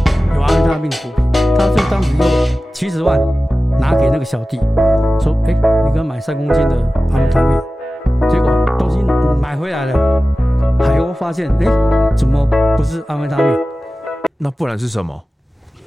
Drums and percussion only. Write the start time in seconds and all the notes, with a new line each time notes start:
0.06 kick, cross-stick, closed hi-hat
0.48 closed hi-hat
0.91 closed hi-hat
1.34 closed hi-hat
1.59 closed hi-hat
1.77 kick, cross-stick, closed hi-hat
2.02 closed hi-hat
2.21 open hi-hat
2.46 closed hi-hat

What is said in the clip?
有阿非他命的毒品，他就当时就七十万拿给那个小弟，说：“哎、欸，你给他买三公斤的阿非他命。”结果东西买回来了，海鸥发现，哎、欸，怎么不是阿非他命？那不然是什么？